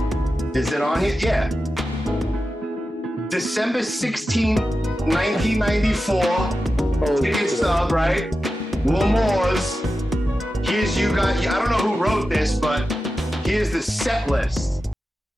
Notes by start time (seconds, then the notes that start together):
Already playing: B3 D#4 E4 G#4
0.11 C#2 B3 E4 G#4, kick, closed hi-hat, muted conga
0.26 closed hi-hat
0.39 B3 E4 G#4, closed hi-hat, muted conga
0.54 B1 B3 E4 A#4, closed hi-hat
0.67 muted clean electric guitar stroke, snare, clap, closed hi-hat, high conga
0.82 B3 E4 G#4
0.95 C#2 B3 E4 G#4, kick, open hi-hat
1.09 muted clean electric guitar stroke, closed hi-hat
1.22 C#2, muted clean electric guitar stroke, kick, closed hi-hat, muted conga, low conga
1.37 B3 E4 G#4
1.50 D#2 B3 E4 A#4, closed hi-hat, muted conga
1.65 muted clean electric guitar stroke, closed hi-hat
1.78 C#2, muted clean electric guitar stroke, snare, clap, closed hi-hat, high conga
1.93 muted clean electric guitar stroke, high conga
2.05 G#1 B3 D#4 E4 G#4 A#4, closed hi-hat
2.21 muted clean electric guitar stroke, kick, closed hi-hat
2.33 B3 E4 G#4
2.62 B3 E4 G#4
2.77 B3 E4 G#4
2.89 muted clean electric guitar stroke
3.04 B3 E4 G#4
3.17 B3 E4 G#4
3.32 muted clean electric guitar stroke
3.45 B3 E4 G#4
3.60 muted clean electric guitar stroke
3.73 muted clean electric guitar stroke
3.87 B3 E4 G#4
4.00 muted clean electric guitar stroke, high tom
4.15 muted clean electric guitar stroke
4.27 B3 E4 G#4, mid tom
4.42 muted clean electric guitar stroke, floor tom
4.55 G#1 B3 D#4 F#4 A#4 D#5, kick, closed hi-hat, muted conga
4.70 muted clean electric guitar stroke, closed hi-hat
4.83 F#3 D#4 B4, muted clean electric guitar stroke, closed hi-hat, muted conga
4.98 F#1 B3 F#4 A#4, closed hi-hat
5.11 C#4 A#4 C#5, muted clean electric guitar stroke, snare, clap, closed hi-hat, high conga
5.26 muted clean electric guitar stroke
5.39 G#1 B3 F#4 B4, kick, open hi-hat, low conga
5.54 muted clean electric guitar stroke, closed hi-hat
5.67 B3 F#4 A#4, kick, closed hi-hat, muted conga, low conga
5.82 C#2 B3 A#4 D#5, muted clean electric guitar stroke
5.95 F#3 D#4 B4, muted clean electric guitar stroke, closed hi-hat
6.09 B1 B3 F#4 A#4, closed hi-hat
6.23 C#4 A#4 C#5, muted clean electric guitar stroke, snare, clap, closed hi-hat, high conga
6.37 G#1 B3 F#4 B4, high conga
6.50 G#1 B3 F#4 A#4, closed hi-hat
6.65 A#1, muted clean electric guitar stroke, kick, closed hi-hat
6.78 D#2 C#4 D#4 F#4 A#4, muted clean electric guitar stroke, kick, closed hi-hat, muted conga
6.93 C#4 F#4 A#4, closed hi-hat
7.05 C#4 F#4 A#4, closed hi-hat, muted conga
7.20 D#2, muted clean electric guitar stroke, closed hi-hat
7.33 muted clean electric guitar stroke, snare, clap, closed hi-hat, high conga
7.48 C#4 F#4 A#4
7.61 D#2 C#4 F#4 A#4, kick, open hi-hat
7.76 muted clean electric guitar stroke, closed hi-hat
7.89 D#3, muted clean electric guitar stroke, kick, closed hi-hat, muted conga
8.03 C#4 F#4 C#5
8.16 C#4 F#4 A#4, closed hi-hat, muted conga, low conga
8.32 D#2, muted clean electric guitar stroke, closed hi-hat
8.44 C#4 F#4 A#4, snare, clap, closed hi-hat, high conga
8.59 muted clean electric guitar stroke, high conga
8.72 D#2, muted clean electric guitar stroke, kick, closed hi-hat
8.87 C#4 F#4 A#4, closed hi-hat
9.00 G#1 B3 D#4 F#4 A#4 D#5, kick, closed hi-hat, muted conga
9.16 muted clean electric guitar stroke, closed hi-hat
9.28 F#3 D#4 B4, muted clean electric guitar stroke, closed hi-hat, muted conga
9.43 F#1 B3 F#4 A#4, closed hi-hat
9.56 C#4 A#4 C#5, muted clean electric guitar stroke, snare, clap, closed hi-hat, high conga
9.71 muted clean electric guitar stroke
9.84 G#1 B3 F#4 B4, kick, open hi-hat, low conga
9.99 muted clean electric guitar stroke, closed hi-hat
10.12 B3 F#4 A#4, kick, closed hi-hat, muted conga, low conga
10.26 B1 C#4 A#4 C#5, muted clean electric guitar stroke
10.39 F#3 D#4 B4, muted clean electric guitar stroke, closed hi-hat, muted conga
10.54 G#1 B3 F#4 A#4, closed hi-hat
10.67 F#3 D#4 B4, muted clean electric guitar stroke, snare, clap, closed hi-hat, high conga
10.82 F#1 B3 F#4 B4, high conga
10.95 C#2 B3 D#4 F#4 A#4, closed hi-hat
11.10 D#2, muted clean electric guitar stroke, kick, closed hi-hat
11.22 G#1 B3 D#4 F#4 A#4, muted clean electric guitar stroke, kick, closed hi-hat, muted conga
11.38 B3 F#4 A#4, closed hi-hat
11.51 B3 F#4 A#4, closed hi-hat, muted conga
11.66 G#1, closed hi-hat
11.78 muted clean electric guitar stroke, snare, clap, closed hi-hat, high conga
11.94 B3 F#4 A#4
12.06 G#1 B3 F#4 A#4, kick, open hi-hat, low conga
12.21 muted clean electric guitar stroke, closed hi-hat
12.34 G#2, muted clean electric guitar stroke, kick, snare, closed hi-hat, muted conga
12.49 B3 F#4 B4, closed hi-hat
12.62 B3 F#4 A#4, snare, closed hi-hat, low conga
12.77 G#1, muted clean electric guitar stroke, closed hi-hat
12.90 muted clean electric guitar stroke, snare, closed hi-hat, high conga
13.04 B3 F#4 A#4, snare, closed hi-hat, high conga
13.17 D#2 B3 F#4 B4, snare, open hi-hat
13.32 muted clean electric guitar stroke, snare, closed hi-hat
13.45 G#1, kick, closed hi-hat, muted conga
13.60 closed hi-hat
13.72 closed hi-hat, muted conga
13.88 G#2, closed hi-hat
14.00 G#1, snare, clap, closed hi-hat, high conga
14.28 B1, kick, closed hi-hat, low conga
14.43 closed hi-hat
14.56 F#1, kick, closed hi-hat, muted conga, low conga
14.84 G#1, closed hi-hat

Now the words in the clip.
Is it on here? Yeah. December 16th, 1994. holy Ticket shit. stub, right? L'Amours. Here's you got. I don't know who wrote this, but here's the set list.